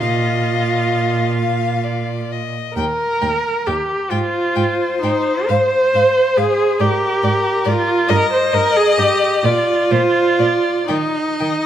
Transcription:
0.00 cello A#2, viola F4, violin D#5 F5
1.37 violin F5
1.84 violin D5
2.32 violin D#5
2.75 cello D#2, viola A#4, violin G5
3.21 cello D#2, violin G5
3.66 cello D#2, viola G4, violin G5
4.10 cello G#2, viola F4, violin C5 G5
4.56 cello G#2, violin G5
5.02 cello G#2, viola D#4, violin G5
5.48 cello G#2, viola C5, violin F5
5.94 cello G#2, violin F5
6.37 cello G#2, viola G#4, violin F5
6.79 cello G#2, viola G4, violin A#4 D5
7.23 cello G#2, violin D5
7.65 cello G#2, viola F4, violin D5
8.08 cello G2, viola A#4, violin D#5
8.33 viola C5
8.52 cello G2, viola A#4, violin D#5
8.76 viola G#4
8.97 cello G2, viola G4, violin D#5
9.44 cello A#2, viola F4, violin D5
9.91 cello A#2, violin C5 D5
10.38 cello A#2, violin D5
10.88 cello D#3, viola D#4, violin D#5 G5
11.39 cello D#3, violin G5

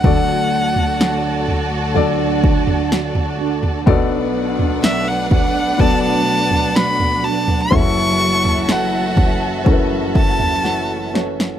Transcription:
Already playing: string section A3, violin F#5
0.04 string section D2 D3 F#4 A4, grand piano D2 D3 F#4 A4 D5, nylon-string guitar D3 F#3 A3 D4 F#4, violin section F#4 D5 A5, kick, floor tom
0.76 floor tom
0.99 nylon-string guitar F#3 A3 D4 F#4, snare
1.48 floor tom
1.94 nylon-string guitar D3 F#3 A3 D4 F#4, grand piano F#4 A4 D5, floor tom
2.44 kick
2.67 floor tom
2.90 nylon-string guitar F#3 A3 D4 F#4, snare
3.15 floor tom
3.39 nylon-string guitar A3 D4 F#4
3.63 floor tom
3.86 grand piano B1 B2 B3 D4 F#4 A4 D5, nylon-string guitar B2 F#3 A3 D4 F#4, string section B2 F#3 D4 D5, violin section D4 B4 F#5, kick, floor tom
4.59 floor tom
4.83 nylon-string guitar F#3 A3 D4 F#4, violin E5, snare
5.08 violin F#5
5.31 nylon-string guitar A3 D4 F#4, violin F#5, kick, floor tom
5.78 nylon-string guitar B2 F#3 A3 D4 F#4, grand piano B3 D4 F#4 A4 D5, violin A5, kick, floor tom
6.03 violin A5
6.51 floor tom
6.75 nylon-string guitar F#3 A3 D4 F#4, violin B5, snare
7.00 floor tom
7.23 nylon-string guitar A3 D4 F#4, violin A5
7.48 floor tom
7.71 grand piano F#1 F#2 C#4 E4 F#4 A4 E5, nylon-string guitar F#2 C#3 E3 A3 C#4 F#4, string section F#2 E4 A4, violin section F#4 E5 A5, violin C#6, kick, floor tom
8.45 floor tom
8.68 nylon-string guitar E3 A3 C#4 F#4, violin F#5, snare
9.16 nylon-string guitar E3 A3 C#4 F#4, kick, floor tom
9.64 nylon-string guitar F#2 C#3 E3 A3 C#4 F#4, grand piano C#4 E4 F#4 A4 A#4, string section F#4, kick, floor tom
9.73 grand piano B4
10.15 violin A5, kick
10.40 floor tom
10.63 nylon-string guitar E3 A3 C#4 F#4, grand piano F#5, snare
11.14 nylon-string guitar E3 A3 C#4 F#4, grand piano C#5, snare
11.40 snare

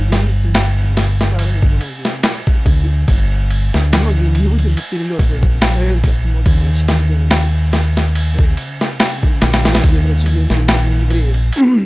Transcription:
Already playing: fingered electric bass G1
0.12 snare, ride
0.54 snare, ride
0.97 snare, ride
1.21 snare
1.39 ride
1.63 kick
1.81 ride
2.05 snare
2.23 snare, ride
2.47 kick
2.66 fingered electric bass D2, kick, ride
3.08 fingered electric bass G1, kick, ride
3.50 ride
3.74 fingered electric bass D2, snare
3.93 snare, ride
4.35 ride
4.58 ride
4.77 ride
5.19 fingered electric bass A#1, kick, ride
5.43 kick
5.61 snare, ride
6.04 kick, ride
6.46 fingered electric bass D#2, kick, ride
6.88 snare, ride
7.30 snare, ride
7.73 snare, ride
7.97 snare
8.15 ride
8.39 kick
8.57 ride
8.81 snare
9.00 snare, ride
9.23 kick
9.41 fingered electric bass A#1, snare, ride
9.53 snare, ride
9.65 snare, ride
9.74 snare, ride
9.84 fingered electric bass D#2, kick, ride
10.26 ride
10.50 fingered electric bass A#1, snare
10.68 snare, ride
11.10 ride
11.34 ride
11.52 ride

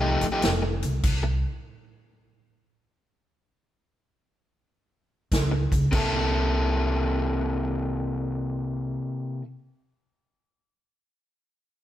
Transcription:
Already playing: upright bass C2
0.01 overdriven electric guitar F3 A3 D#4 G4
0.21 upright bass A1, closed hi-hat
0.32 overdriven electric guitar F3 A3 D#4 G4
0.42 upright bass F1, snare, closed hi-hat
0.62 muted overdriven electric guitar stroke
0.83 upright bass C2, closed hi-hat
1.03 upright bass C2, kick, closed hi-hat, crash
1.23 muted overdriven electric guitar stroke
5.32 upright bass C#2, kick, snare, closed hi-hat
5.51 muted overdriven electric guitar stroke
5.72 upright bass C#2, kick, closed hi-hat
5.91 upright bass C2, overdriven electric guitar C3 A#3 E4 A4, kick, crash

